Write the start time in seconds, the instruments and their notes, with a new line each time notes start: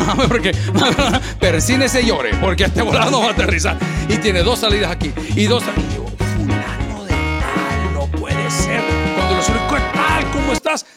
Already playing: fingered electric bass G#1, clean electric guitar C#3 D#3 B3 D#4 F#4
0.10 closed hi-hat
0.23 muted clean electric guitar stroke, kick, snare, closed hi-hat, shekere
0.39 clean electric guitar D#3, closed hi-hat
0.52 fingered electric bass G#2, muted clean electric guitar stroke, closed hi-hat, shekere
0.68 clean electric guitar F#3, muted clean electric guitar stroke
0.80 clean electric guitar D#3 B3 D#4, transistor combo organ G#3 C#4 F#4, open hi-hat
0.84 clean electric guitar F#4, shekere
0.98 fingered electric bass G#1, clean electric guitar D#3, muted clean electric guitar stroke, kick, snare, closed hi-hat
1.13 closed hi-hat, shekere
1.28 muted clean electric guitar stroke, closed hi-hat
1.41 fingered electric bass G#2, clean electric guitar D#3 F#3 B3 D#4 F#4, transistor combo organ D#5, kick, snare, closed hi-hat, shekere
1.58 muted clean electric guitar stroke, kick, closed hi-hat
1.70 clean electric guitar D#3 B3 F#4, transistor combo organ G#3 C#4 F#4 F#5, muted clean electric guitar stroke, closed hi-hat, shekere
1.87 fingered electric bass G#1, clean electric guitar B3 D#4 F#4, transistor combo organ G#5, closed hi-hat
2.01 clean electric guitar C#3, transistor combo organ G#3 C#4 G#4 A#5, muted clean electric guitar stroke, kick, closed hi-hat, shekere
2.17 muted clean electric guitar stroke, closed hi-hat
2.31 fingered electric bass D#2, clean electric guitar C#3 A#3 C#4 F#4, transistor combo organ G#3 C#4 F#4, kick, closed hi-hat, shekere
2.62 muted clean electric guitar stroke, kick, snare, closed hi-hat, shekere
2.76 clean electric guitar D#3, transistor combo organ G#3 C#4 F#4, closed hi-hat
2.91 fingered electric bass D#3, muted clean electric guitar stroke, snare, closed hi-hat, shekere
3.08 clean electric guitar F#3, muted clean electric guitar stroke
3.21 clean electric guitar A#3 C#4 F#4, open hi-hat, shekere
3.37 fingered electric bass D#2, clean electric guitar D#3, muted clean electric guitar stroke, kick, snare
3.51 closed hi-hat, shekere
3.64 transistor combo organ G#3 C#4 F#4, muted clean electric guitar stroke
3.81 fingered electric bass D#3, clean electric guitar F#3 A#3 C#4 F#4, snare, closed hi-hat, shekere
3.96 transistor combo organ G#3 C#4 F#4, muted clean electric guitar stroke, kick, snare
4.09 clean electric guitar D#3 A#3 C#4 F#4, closed hi-hat, shekere
4.26 fingered electric bass D#2, transistor combo organ G#3 C#4 F#4, clean electric guitar C#4 F#4
4.41 muted clean electric guitar stroke, kick, closed hi-hat, shekere
4.56 muted clean electric guitar stroke, muted fingered electric bass stroke, closed hi-hat
4.70 fingered electric bass G#1, clean electric guitar C#3 F#3 B3 D#4 F#4, kick, closed hi-hat, shekere
4.87 closed hi-hat
5.01 muted clean electric guitar stroke, kick, snare, closed hi-hat, shekere
5.17 clean electric guitar D#3, snare, closed hi-hat
5.29 fingered electric bass G#2, muted clean electric guitar stroke, closed hi-hat, shekere
5.47 clean electric guitar F#3, muted clean electric guitar stroke
5.57 clean electric guitar F#3 B3, transistor combo organ G#3 C#4 F#4, snare, open hi-hat, shekere
5.62 clean electric guitar D#4 F#4
5.77 fingered electric bass G#1, clean electric guitar D#3, muted clean electric guitar stroke, kick, snare, closed hi-hat
5.90 closed hi-hat, shekere
6.07 muted clean electric guitar stroke, closed hi-hat
6.20 fingered electric bass G#2, clean electric guitar F#3 B3 D#4 F#4, kick, snare, closed hi-hat, shekere
6.36 kick, snare, closed hi-hat
6.47 clean electric guitar D#3, transistor combo organ G#3 C#4 F#4, closed hi-hat, shekere
6.52 clean electric guitar B3 D#4 F#4
6.66 fingered electric bass G#1, clean electric guitar B3 D#4 F#4, snare, closed hi-hat
6.78 transistor combo organ G#3 C#4 F4, muted clean electric guitar stroke, kick, closed hi-hat, shekere
6.96 muted fingered electric bass stroke, muted clean electric guitar stroke, closed hi-hat
7.10 fingered electric bass D#2, clean electric guitar C#3 A#3 C#4 F#4, bass trombone D#3, tenor saxophone D#3 D#4, kick, closed hi-hat, shekere
7.26 muted clean electric guitar stroke, closed hi-hat
7.40 tenor saxophone C#3 C#4, bass trombone C#3, clean electric guitar A#3 C#4 F#4, kick, closed hi-hat, shekere
7.55 clean electric guitar D#3, muted clean electric guitar stroke, snare, closed hi-hat
7.69 fingered electric bass D#2, clean electric guitar C#4 F#4, closed hi-hat, shekere
7.85 clean electric guitar F#3, muted clean electric guitar stroke, closed hi-hat
8.01 closed hi-hat, shekere
8.14 clean electric guitar D#3, muted clean electric guitar stroke, closed hi-hat
8.27 transistor combo organ G#3 C#4 F#4, closed hi-hat, shekere
8.31 tenor saxophone C#3 C#4, bass trombone C#3, fingered electric bass D#3, muted clean electric guitar stroke
8.46 clean electric guitar A#3 C#4 F#4, closed hi-hat
8.59 clean electric guitar F#3, kick, snare, closed hi-hat, shekere
8.73 transistor combo organ G#3 C#4 F#4
8.77 tenor saxophone D#3 D#4, bass trombone D#3
8.88 fingered electric bass D#2, clean electric guitar D#3 A#3 C#4 F#4, closed hi-hat, shekere
9.05 muted clean electric guitar stroke, snare
9.17 fingered electric bass D#2, clean electric guitar C#3, bass trombone F#3, tenor saxophone G#3 F#4, transistor combo organ C#4 G#4, muted clean electric guitar stroke, closed hi-hat, shekere
9.33 transistor combo organ G#3 C#4 D#4, clean electric guitar C#4 F#4, closed hi-hat
9.48 fingered electric bass G#1, clean electric guitar C#3 D#3 B3 F#4, muted clean electric guitar stroke, kick, closed hi-hat, shekere
9.65 muted clean electric guitar stroke
9.78 clean electric guitar D#3 B3 D#4 F#4, kick, snare, closed hi-hat, shekere
9.93 bass trombone C#3, clean electric guitar D#3, tenor saxophone D#3 C#4, muted clean electric guitar stroke, snare, closed hi-hat
10.08 fingered electric bass G#1, clean electric guitar D#3 B3 D#4 F#4, snare, closed hi-hat, shekere
10.24 muted clean electric guitar stroke, snare, closed hi-hat
10.38 bass trombone D#3, tenor saxophone F#3 D#4, kick, open hi-hat, shekere
10.52 clean electric guitar D#3, muted clean electric guitar stroke, snare